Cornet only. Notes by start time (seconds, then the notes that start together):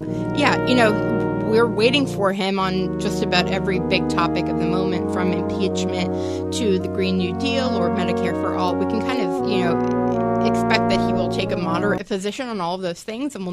0.06 A#4
2.60 F#4
3.38 A#4
3.76 G#4
4.90 F#4
5.29 F4
5.68 D#4
6.06 C#4
6.44 D#4
6.80 F4
7.18 F#4
7.54 C#5
8.66 A#4
9.38 G#4
10.15 F#4
10.51 F4
10.88 D#4
11.23 C#4
11.61 D#4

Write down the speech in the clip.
Yeah, you know, we're waiting for him on just about every big topic of the moment, from impeachment to the Green New Deal or Medicare for all. We can kind of, you know, expect that he will take a moderate position on all of those things and will